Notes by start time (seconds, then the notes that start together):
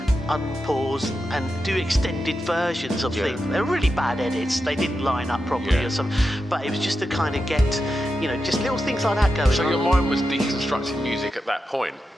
Already playing: G3 C4 D4 E4 F4 G4
0.07 D2 A2 F3 A3 D4 E4, kick, closed hi-hat
0.55 closed hi-hat
0.78 F2
0.96 G4
1.01 F3 A3 D4 F4, snare, closed hi-hat
1.49 closed hi-hat
1.95 F3 A3 D4 E4, kick, closed hi-hat
2.42 closed hi-hat
2.88 E2 A3 D4 E4 F4, snare, closed hi-hat
3.35 C2 G2 G3 C4 D4 E4, closed hi-hat
3.83 C2 C4, kick, closed hi-hat
4.30 closed hi-hat
4.53 E2
4.76 G3 C4 D4 E4, snare, closed hi-hat
5.24 C4, closed hi-hat
5.71 G#2 D#3 G#3 C4 D#4 F#4, kick, closed hi-hat
6.18 kick, closed hi-hat
6.64 G#2 G#3 C4 D#4 F4 F#5, snare
6.88 D#5
7.12 D#2 F4 C5, mid tom
7.36 floor tom
7.58 C#2 G#2 G#3 A#3 C#4 D#4 F4 G#4 A#4 F5, kick, crash
8.05 closed hi-hat
8.29 C#2
8.51 G#3 A#3 C#4 D#4 F4 G#4, snare, closed hi-hat
8.99 G#2, closed hi-hat
9.22 kick, closed hi-hat
9.46 G#3 A#3 C#4 F4 G#4, kick, closed hi-hat
9.92 C#2, kick, closed hi-hat
10.39 C#2 G#3 A#3 C#4 F4 G#4, snare, closed hi-hat
10.86 C#2 D#4, closed hi-hat